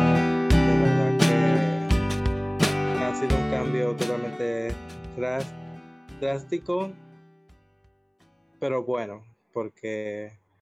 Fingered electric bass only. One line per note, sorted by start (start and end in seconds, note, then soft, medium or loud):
0.00 0.33 E2 medium
0.51 0.81 C2 medium
0.85 1.16 C3 medium
1.91 3.14 G1 medium
3.31 3.61 D2 medium
3.65 3.96 D3 medium
4.70 5.93 E2 medium
6.09 6.40 C2 medium
6.43 6.74 C3 medium
7.50 8.11 G1 loud
8.20 8.51 G1 medium
8.55 8.86 A1 medium